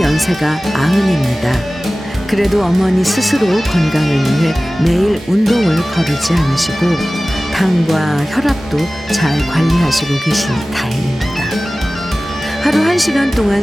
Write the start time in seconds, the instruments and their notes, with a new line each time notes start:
0.04 picked electric bass D2, lead electric guitar A4, kick, ride
0.22 lead electric guitar G4
0.34 ride
0.62 picked electric bass D2, snare, ride
0.66 lead electric guitar D4
0.93 ride
1.24 ride
1.54 picked electric bass F2, kick, ride
1.84 picked electric bass D2, snare, ride
2.14 picked electric bass F2, kick, snare, ride
2.44 picked electric bass D2, kick, ride
2.75 picked electric bass D2, ride
3.03 picked electric bass G#2, snare, ride
3.08 lead electric guitar A4
3.35 picked electric bass D2, lead electric guitar G4, ride
3.51 lead electric guitar A4
3.65 picked electric bass D2, lead electric guitar F4, kick, ride
3.96 ride
4.25 snare, ride
4.55 picked electric bass C3, kick, ride
4.86 picked electric bass D2, kick, ride
5.17 ride
5.46 picked electric bass D2, lead electric guitar G5, snare, ride
5.64 lead electric guitar F5
5.77 lead electric guitar D5, ride
5.93 lead electric guitar G5
6.07 lead electric guitar F5, ride
6.22 lead electric guitar D5
6.37 picked electric bass F2, lead electric guitar D5, kick, ride
6.65 picked electric bass D2, snare
6.96 picked electric bass F2, snare
7.14 snare
7.28 picked electric bass D2, kick, crash
7.57 picked electric bass D2, ride
7.87 picked electric bass G#2, snare, ride
8.17 picked electric bass D2, ride
8.49 picked electric bass D2, kick, ride
8.78 lead electric guitar C6, ride
9.08 lead electric guitar A5, snare, ride
9.25 lead electric guitar G5
9.39 picked electric bass C3, lead electric guitar F5, kick, ride
9.56 lead electric guitar D5
9.70 picked electric bass D2, lead electric guitar C5, kick, ride
10.00 lead electric guitar D5, ride
10.30 picked electric bass D2, snare, ride
10.61 ride
10.91 ride
11.21 picked electric bass F2, lead electric guitar C6, kick, ride
11.36 lead electric guitar A5
11.49 picked electric bass D2, lead electric guitar G5, snare, ride
11.66 lead electric guitar F5
11.78 lead electric guitar G5, kick, ride
11.82 picked electric bass F2
11.95 lead electric guitar F5, snare
12.11 picked electric bass D2, lead electric guitar D5, kick, ride
12.41 picked electric bass D2, ride
12.72 picked electric bass G#2, snare, ride
13.01 picked electric bass D2, ride
13.32 picked electric bass D2, kick, ride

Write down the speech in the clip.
연세가 아흔입니다. 그래도 어머니 스스로 건강을 위해 매일 운동을 거르지 않으시고 당과 혈압도 잘 관리하시고 계시니 다행입니다. 하루 한 시간 동안